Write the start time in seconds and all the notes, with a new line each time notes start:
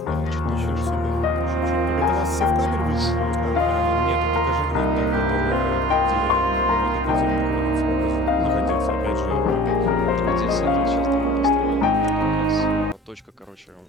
0.05 D#2 F3 A#3 F4 A#4
0.46 A#2
0.86 F4
1.23 C4 D#5
1.62 F4
2.02 A#4 G#5
2.41 D#2 A#3 G5
2.81 A#2
3.20 F4
3.56 F4 D#5 F5
3.98 F4
4.36 A#4
4.74 C2 A#3 D#4 C5
5.12 G2 G4
5.52 C4 F4
5.90 A#3 D#5 G5
6.29 C4 C6
6.69 A#4 A#5
7.08 C2 A#3 D#4 G5
7.48 G2
7.89 C4
8.27 C4 D#5 F5
8.49 D#5
8.68 A#3 C4 C#5
8.89 C5
9.06 G3 A#4
9.31 G#4
9.46 A#1 G#3 A#3 C#4 F4 G4 C#5
9.67 A#3 G#4
9.86 F2 C#4 A#4
10.05 A#3 C5
10.25 C#4 C#5
10.44 A#3
10.48 D#5
10.65 C#4 C#5 F5
10.84 A#3
11.05 C#4
11.25 A#3
11.44 C#4 G#4 G#5
11.64 A#3
11.81 G#1 G#2 C4 D#4 C5 G5
12.02 D#4
12.21 D#3 C4
12.41 D#4
12.60 C4 D#4
12.80 D#4